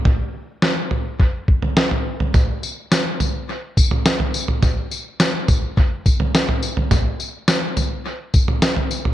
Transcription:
\new DrumStaff \with { instrumentName = "Drums" } \drummode { \time 4/4 \tempo 4 = 105 <bd tomfh>4 sn8 tomfh8 bd8 bd16 tomfh16 sn16 tomfh8 tomfh16 | <bd tamb tomfh>8 tamb8 <sn tamb>8 <tamb tomfh>8 r8 <bd tamb>16 tomfh16 <sn tamb>16 tomfh16 tamb16 tomfh16 | <bd tamb tomfh>8 tamb8 <sn tamb>8 <bd tamb tomfh>8 bd8 <bd tamb>16 tomfh16 <sn tamb>16 tomfh16 tamb16 tomfh16 | <bd tamb tomfh>8 tamb8 <sn tamb>8 <tamb tomfh>8 r8 <bd tamb>16 tomfh16 <sn tamb>16 tomfh16 tamb16 tomfh16 | }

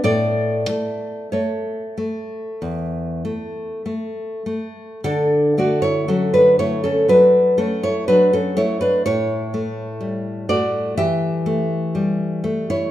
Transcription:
\new Staff \with { instrumentName = "Nylon-string guitar" } { \time 4/4 \key d \major \tempo 4 = 60 << { <a' d''>4 <a' cis''>2~ <a' cis''>8 r8 | <d' a'>8 <fis' d''>16 <e' cis''>16 <cis' a'>16 <d' b'>16 <e' cis''>16 <cis' a'>16 <d' b'>8 <cis' a'>16 <e' cis''>16 <d' b'>16 <cis' a'>16 <e' cis''>16 <d' b'>16 | <e' cis''>4. <fis' d''>8 <g' e''>4.~ <g' e''>16 <e' cis''>16 | } \\ { a,8 a8 a8 a8 e,8 a8 a8 a8 | d8 a8 fis8 a8 fis8 a8 fis8 a8 | a,8 a8 g8 a8 e8 a8 g8 a8 | } >> }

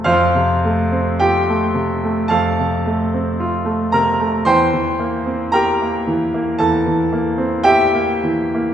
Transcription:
<<
  \new Staff \with { instrumentName = "Grand piano" } { \time 4/4 \key f \major \tempo 4 = 56 <f' c'' f''>4 <g' g''>4 <a' f'' a''>4. <bes' bes''>8 | <c'' g'' c'''>4 <bes' g'' bes''>4 <a' a''>4 <g' e'' g''>4 | }
  \new Staff \with { instrumentName = "Grand piano" } { \time 4/4 \key f \major f,16 c16 a16 c'16 f'16 a16 c16 a16 f,16 c16 a16 c'16 f'16 a16 c16 a16 | e,16 e16 bes16 c'16 g'16 bes16 e16 bes16 e,16 e16 bes16 c'8 bes16 e16 bes16 | }
>>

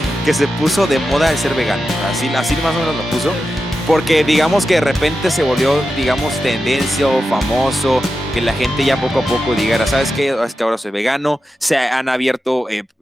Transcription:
<<
  \new Staff \with { instrumentName = "Lead electric guitar" } { \time 4/4 \key bes \lydian \tempo 4 = 98 r4. <bes' d''>8 <bes' d''>8 <bes' d''>8 <c'' f''>8 <c'' f''>8 | <c'' f''>8 d''4 r2 r8 | r8 f''16 d''16 g'16 f''16 d''16 g'16 f''16 d''16 g'8 d'4 | r2 c'''16 f''16 g''16 d''16 c'''16 f''16 d''8 |
r1 | }
  \new Staff \with { instrumentName = "Distorted electric guitar" } { \clef bass \time 4/4 \key bes \lydian <bes, f bes>4. <bes, f bes>4. <bes, f bes>4 | <bes, f bes>4. <bes, f bes>4. <bes, f bes>4 | <g, d g>4. <g, d g>4. <g, d g>4 | <g, d g>4. <g, d g>4. <g, d g>4 |
<d, a, d>8 r2. r8 | }
  \new Staff \with { instrumentName = "Distorted electric guitar" } { \clef bass \time 4/4 \key bes \lydian <bes, f bes>1 | <bes, f bes>1 | <g, d g>1 | <g, d g>1 |
<d, a, d>8 r2. r8 | }
  \new Staff \with { instrumentName = "Picked electric bass" } { \clef bass \time 4/4 \key bes \lydian bes,,8 bes,,8 bes,,8 bes,,8 bes,,8 d,8 bes,,8 bes,8 | bes,,8 bes,,8 bes,,8 bes,,8 bes,,8 d,8 bes,,8 a,,8 | g,,8 g,,8 g,,8 g,,8 g,,8 bes,,8 g,,8 g,8 | g,,8 g,,8 g,,8 g,,8 g,,8 bes,,8 g,,8 e,,8 |
d,,8 r2. r8 | }
  \new DrumStaff \with { instrumentName = "Drums" } \drummode { \time 4/4 <hho bd>4 <hho sn>8. bd16 <hho bd>4 <hho sn>4 | <hho bd>4 <hho sn>8. bd16 <hho bd>4 <hho sn>4 | <hho bd>4 <hho sn>8. bd16 <hho bd>4 <hho sn>16 sn8. | <hho bd>4 <hho sn>8 bd16 bd16 <bd tommh>16 sn8 toml16 sn8 sn16 sn16 |
<cymc bd>4 r4 r4 r4 | }
>>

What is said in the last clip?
que se puso de moda el ser vegano? O sea, así, así más o menos lo puso, porque digamos que de repente se volvió, digamos, tendencia o famoso, que la gente ya poco a poco diga, ¿sabes qué? Es que ahora soy vegano, se han abierto eh,